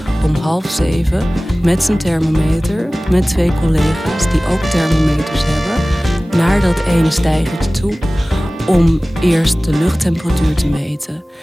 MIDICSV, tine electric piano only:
0, 0, Header, 1, 2, 480
1, 0, Start_track
1, 0, Key_signature, -2, "minor"
1, 0, Tempo, 567644
1, 1269, Time_signature, 4, 2, 24, 8
1, 9110, End_track
2, 0, Start_track
2, 0, Title_t, "Tine electric piano"
2, 0, Program_c, 0, 4
2, 293, Note_on_c, 0, 57, 85
2, 297, Note_on_c, 0, 62, 79
2, 303, Note_on_c, 0, 63, 71
2, 307, Note_on_c, 0, 67, 96
2, 421, Note_off_c, 0, 57, 0
2, 423, Note_off_c, 0, 62, 0
2, 427, Note_off_c, 0, 63, 0
2, 428, Note_off_c, 0, 67, 0
2, 660, Note_on_c, 0, 57, 91
2, 660, Note_on_c, 0, 62, 73
2, 668, Note_on_c, 0, 63, 85
2, 672, Note_on_c, 0, 67, 92
2, 823, Note_off_c, 0, 57, 0
2, 823, Note_off_c, 0, 62, 0
2, 827, Note_off_c, 0, 63, 0
2, 829, Note_off_c, 0, 67, 0
2, 1138, Note_on_c, 0, 57, 83
2, 1141, Note_on_c, 0, 62, 78
2, 1150, Note_on_c, 0, 63, 81
2, 1150, Note_on_c, 0, 65, 97
2, 1262, Note_off_c, 0, 57, 0
2, 1264, Note_off_c, 0, 62, 0
2, 1268, Note_off_c, 0, 63, 0
2, 1268, Note_off_c, 0, 65, 0
2, 1503, Note_on_c, 0, 57, 81
2, 1510, Note_on_c, 0, 62, 80
2, 1514, Note_on_c, 0, 63, 79
2, 1517, Note_on_c, 0, 67, 90
2, 1667, Note_off_c, 0, 57, 0
2, 1671, Note_off_c, 0, 62, 0
2, 1673, Note_off_c, 0, 63, 0
2, 1674, Note_off_c, 0, 67, 0
2, 1983, Note_on_c, 0, 57, 89
2, 1985, Note_on_c, 0, 62, 79
2, 1995, Note_on_c, 0, 63, 76
2, 1998, Note_on_c, 0, 67, 94
2, 2109, Note_off_c, 0, 57, 0
2, 2110, Note_off_c, 0, 62, 0
2, 2115, Note_off_c, 0, 63, 0
2, 2116, Note_off_c, 0, 67, 0
2, 2341, Note_on_c, 0, 57, 91
2, 2345, Note_on_c, 0, 62, 69
2, 2350, Note_on_c, 0, 63, 74
2, 2358, Note_on_c, 0, 67, 89
2, 2458, Note_on_c, 0, 74, 77
2, 2505, Note_off_c, 0, 57, 0
2, 2507, Note_off_c, 0, 62, 0
2, 2510, Note_off_c, 0, 63, 0
2, 2514, Note_off_c, 0, 67, 0
2, 2688, Note_off_c, 0, 74, 0
2, 2712, Note_on_c, 0, 79, 71
2, 2828, Note_on_c, 0, 57, 73
2, 2828, Note_on_c, 0, 62, 73
2, 2836, Note_on_c, 0, 63, 66
2, 2841, Note_on_c, 0, 67, 86
2, 2948, Note_off_c, 0, 62, 0
2, 2949, Note_off_c, 0, 57, 0
2, 2953, Note_off_c, 0, 63, 0
2, 2955, Note_off_c, 0, 67, 0
2, 3159, Note_off_c, 0, 79, 0
2, 3184, Note_on_c, 0, 58, 73
2, 3189, Note_on_c, 0, 62, 68
2, 3193, Note_on_c, 0, 65, 71
2, 3199, Note_on_c, 0, 69, 81
2, 3468, Note_off_c, 0, 58, 0
2, 3470, Note_off_c, 0, 62, 0
2, 3472, Note_off_c, 0, 65, 0
2, 3475, Note_off_c, 0, 69, 0
2, 4025, Note_on_c, 0, 65, 72
2, 4042, Note_on_c, 0, 69, 70
2, 4069, Note_off_c, 0, 65, 0
2, 4077, Note_off_c, 0, 69, 0
2, 4146, Note_on_c, 0, 58, 63
2, 4149, Note_on_c, 0, 62, 60
2, 4152, Note_on_c, 0, 65, 64
2, 4156, Note_on_c, 0, 69, 78
2, 4388, Note_off_c, 0, 58, 0
2, 4390, Note_off_c, 0, 62, 0
2, 4391, Note_off_c, 0, 65, 0
2, 4393, Note_off_c, 0, 69, 0
2, 4863, Note_on_c, 0, 58, 80
2, 4868, Note_on_c, 0, 62, 66
2, 4871, Note_on_c, 0, 65, 67
2, 4880, Note_on_c, 0, 69, 79
2, 4949, Note_off_c, 0, 58, 0
2, 4951, Note_off_c, 0, 62, 0
2, 4953, Note_off_c, 0, 65, 0
2, 4957, Note_off_c, 0, 69, 0
2, 5106, Note_on_c, 0, 58, 76
2, 5113, Note_on_c, 0, 62, 69
2, 5113, Note_on_c, 0, 65, 69
2, 5117, Note_on_c, 0, 70, 78
2, 5388, Note_off_c, 0, 58, 0
2, 5392, Note_off_c, 0, 62, 0
2, 5392, Note_off_c, 0, 65, 0
2, 5394, Note_off_c, 0, 70, 0
2, 5956, Note_on_c, 0, 65, 88
2, 5966, Note_on_c, 0, 72, 93
2, 5994, Note_off_c, 0, 65, 0
2, 5999, Note_off_c, 0, 72, 0
2, 6067, Note_on_c, 0, 58, 83
2, 6072, Note_on_c, 0, 62, 82
2, 6075, Note_on_c, 0, 65, 78
2, 6081, Note_on_c, 0, 69, 93
2, 6308, Note_off_c, 0, 58, 0
2, 6310, Note_off_c, 0, 62, 0
2, 6312, Note_off_c, 0, 65, 0
2, 6315, Note_off_c, 0, 69, 0
2, 6789, Note_on_c, 0, 58, 86
2, 6793, Note_on_c, 0, 62, 83
2, 6799, Note_on_c, 0, 65, 84
2, 6799, Note_on_c, 0, 67, 91
2, 6871, Note_off_c, 0, 58, 0
2, 6873, Note_off_c, 0, 62, 0
2, 6876, Note_off_c, 0, 65, 0
2, 6876, Note_off_c, 0, 67, 0
2, 7025, Note_on_c, 0, 57, 93
2, 7033, Note_on_c, 0, 62, 76
2, 7036, Note_on_c, 0, 63, 86
2, 7040, Note_on_c, 0, 67, 102
2, 7307, Note_off_c, 0, 57, 0
2, 7311, Note_off_c, 0, 62, 0
2, 7312, Note_off_c, 0, 63, 0
2, 7314, Note_off_c, 0, 67, 0
2, 7865, Note_on_c, 0, 63, 89
2, 7877, Note_on_c, 0, 67, 90
2, 7907, Note_off_c, 0, 63, 0
2, 7914, Note_off_c, 0, 67, 0
2, 7984, Note_on_c, 0, 57, 80
2, 7989, Note_on_c, 0, 62, 70
2, 7991, Note_on_c, 0, 63, 75
2, 7999, Note_on_c, 0, 67, 93
2, 8225, Note_off_c, 0, 57, 0
2, 8228, Note_off_c, 0, 62, 0
2, 8229, Note_off_c, 0, 63, 0
2, 8232, Note_off_c, 0, 67, 0
2, 8711, Note_on_c, 0, 57, 90
2, 8712, Note_on_c, 0, 62, 78
2, 8720, Note_on_c, 0, 63, 79
2, 8723, Note_on_c, 0, 67, 98
2, 8790, Note_off_c, 0, 57, 0
2, 8791, Note_off_c, 0, 62, 0
2, 8795, Note_off_c, 0, 63, 0
2, 8796, Note_off_c, 0, 67, 0
2, 8949, Note_on_c, 0, 57, 92
2, 8951, Note_on_c, 0, 62, 81
2, 8956, Note_on_c, 0, 63, 88
2, 8956, Note_on_c, 0, 65, 92
2, 9110, Note_off_c, 0, 57, 0
2, 9110, Note_off_c, 0, 62, 0
2, 9110, Note_off_c, 0, 63, 0
2, 9110, Note_off_c, 0, 65, 0
2, 9110, End_track
0, 0, End_of_file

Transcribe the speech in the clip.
om half zeven met zijn thermometer, met twee collega's die ook thermometers hebben, naar dat ene stijgertje toe om eerst de luchttemperatuur te meten